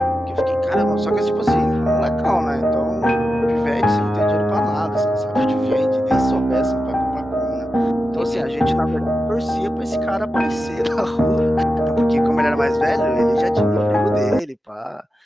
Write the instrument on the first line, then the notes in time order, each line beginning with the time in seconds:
upright piano
Already playing: F2 C5
0.00 G5
0.38 C5
0.74 G#3 G5
1.11 G#4
1.47 D#2 G5
1.86 D#5
2.25 G5
2.63 D#5
3.02 A#3 G5 A#5 G6
3.09 D#7
3.42 A#4
3.83 G#2 G#5
4.19 D#5
4.57 G#5
4.95 D#5
5.35 C4 G#5
5.71 C5
6.11 C2 G5
6.52 D#5
6.94 G5
7.32 D#5
7.74 A#3 G5
8.18 A#4
8.60 D#2 G5
9.07 D#5
9.48 G5
9.92 D#5
10.34 A#3 G5 A#5 G6
10.40 D#7
10.79 A#4
11.19 D#2 D#5
11.37 A#4
11.57 G5
11.79 D#5
11.97 A#3 A#4
12.18 G5
12.37 A#5
12.58 A#4
12.81 G5
12.99 D#5
13.18 A#3 A#4
13.37 G5
13.56 G#2 D#5
13.76 C5
13.94 G#5
14.12 D#5
14.32 C4 C5